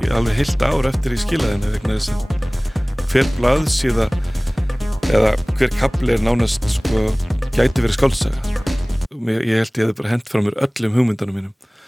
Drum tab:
CC |x---------------|----------------|----------------|----------------|
HH |xxoxxxoxxxoxxxox|xxoxxxoxxxoxxxox|xxoxxxoxxxoxxxox|xxoxxxoxxxoxxxox|
SH |x-xxx-xxx-xxx-xx|x-xxx-xxx-xx--xx|x-xxx-xxx-xx--xx|x-xxx-xxx-xxx-xx|
SD |-r----r----ro---|r----r----r-o--r|----r----r--o-r-|---r----r---or--|
BD |o---o---o---o---|o---o---o---o---|o---o---o---o---|o---o---o---o---|

CC |----------------|
HH |xxoxxxoxxxoxxxox|
SH |x-xxx-xxx-xxx-xx|
SD |-r----r----ro---|
BD |o---o---o---o---|